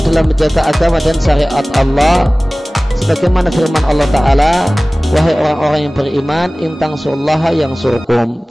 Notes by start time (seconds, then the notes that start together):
Already playing: G#3 A#3 C4 D#4 F4 G4 A#4 D#5
0.00 F1 G#3 A#3 D#4 G4
0.13 F1 G#3 A#3 D#4 G4, closed hi-hat
0.24 kick
0.38 closed hi-hat
0.49 F1, open hi-hat
0.64 closed hi-hat
0.74 F1 D#5, kick, clap
0.89 D#1, closed hi-hat
1.00 open hi-hat
1.14 F1, closed hi-hat
1.25 G#3 A#3 B3 C#4 D#4 F#4 A#4 C#5, kick
1.39 closed hi-hat
1.50 A#3 B3 C#4 F#4, open hi-hat
1.57 G#3
1.64 closed hi-hat
1.75 kick, clap
2.01 G#1 A#3 B3 C#4 F#4, open hi-hat
2.15 G#1 A#3 B3 C#4 F#4 B4, closed hi-hat
2.20 C#5
2.26 kick
2.40 F#1, closed hi-hat
2.51 C#5, open hi-hat
2.65 closed hi-hat
2.76 kick, clap
2.89 D#1 B4 F#5, closed hi-hat
3.02 G#2, open hi-hat
3.16 C#5, closed hi-hat
3.27 A#3 B3 C#4 F#4 G#4, kick
3.41 closed hi-hat
3.52 A#3 B3 C#4 F#4, open hi-hat
3.66 closed hi-hat
3.77 kick, clap
3.91 C#5, open hi-hat
4.02 G#1 A#3 B3 C#4 F#4, clap, open hi-hat
4.16 G#1 A#3 B3 C#4 F#4, closed hi-hat
4.28 kick
4.42 closed hi-hat
4.53 open hi-hat
4.67 G#2, closed hi-hat
4.78 A#4, kick, clap
4.92 D#2, closed hi-hat
5.03 A#3 B3 C#4 F#4, open hi-hat
5.17 A#3 B3 C#4 F#4, clap, closed hi-hat
5.28 F2 G#3 A#3 C4 D#4 F4 G4 A#4 D#6
5.99 A#4
6.19 D#5
7.11 G5